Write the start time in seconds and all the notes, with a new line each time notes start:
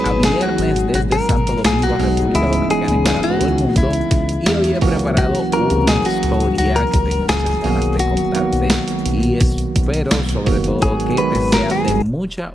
Already playing: F#3 G#3 B3 D#4 G#4 B4
0.05 G#1, closed hi-hat
0.23 G#4, snare, closed hi-hat, tambourine
0.41 F#4, closed hi-hat
0.58 G#1, closed hi-hat
0.76 closed hi-hat
0.94 G#1 F#4, closed hi-hat
1.11 A#4, closed hi-hat
1.29 G#1, kick, closed hi-hat
1.47 closed hi-hat
1.64 B1 G#4, snare, closed hi-hat, tambourine
1.82 F#4, closed hi-hat
1.99 B1 F#3 G#3 B3 D#4 G#4, open hi-hat
2.17 closed hi-hat
2.34 C#2 E3 G#3 B3 C#4 E4 G#4, closed hi-hat
2.53 closed hi-hat
2.69 E3 G#3 B3 C#4 D#4 G#4, closed hi-hat
2.88 C#2, closed hi-hat
3.05 snare, closed hi-hat, tambourine
3.23 F#4, closed hi-hat
3.41 C#2, closed hi-hat
3.58 closed hi-hat
3.76 C#2 E4, kick, closed hi-hat
3.93 closed hi-hat
4.11 C#2, kick, closed hi-hat
4.29 closed hi-hat
4.46 E2, snare, closed hi-hat, tambourine
4.64 closed hi-hat
4.81 C#2 E3 F#3 A#3 C#4 F#4, kick, open hi-hat
4.99 closed hi-hat
5.17 F#4, kick, closed hi-hat
5.35 closed hi-hat
5.52 E3 F#3 A#3 C#4 F#4 A#4, closed hi-hat
5.70 C#2, closed hi-hat
5.87 G#4, snare, closed hi-hat, tambourine
6.05 F#4, closed hi-hat
6.23 C#2, closed hi-hat
6.40 closed hi-hat
6.58 C#2 F#4, closed hi-hat
6.76 A#4, closed hi-hat
6.93 C#2, kick, closed hi-hat
7.11 closed hi-hat
7.29 C#2 G#4, snare, closed hi-hat, tambourine
7.46 closed hi-hat
7.64 B1 D#3 F#3 A#3 B3 F#4, open hi-hat
7.82 closed hi-hat
7.99 F#4, closed hi-hat
8.17 closed hi-hat
8.35 D#3 F#3 A#3 B3 F#4, closed hi-hat
8.53 B1, closed hi-hat
8.70 snare, closed hi-hat, tambourine
8.88 closed hi-hat
9.05 B1, closed hi-hat
9.23 closed hi-hat
9.40 B1, kick, closed hi-hat
9.58 closed hi-hat
9.76 B1, kick, closed hi-hat
9.94 closed hi-hat
10.11 B1, snare, closed hi-hat, tambourine
10.29 closed hi-hat
10.46 F#1 D#3 F#3 A#3 B3 F#4, kick, open hi-hat
10.64 closed hi-hat
10.81 G#1 D#3 F#3 G#3 B3 F#4 G#4, kick, closed hi-hat
11.00 closed hi-hat
11.16 D#3 F#3 G#3 B3 F#4 B4, closed hi-hat
11.34 G#1, closed hi-hat
11.52 A#4, snare, closed hi-hat, tambourine
11.70 G#4, closed hi-hat
11.88 G#1, closed hi-hat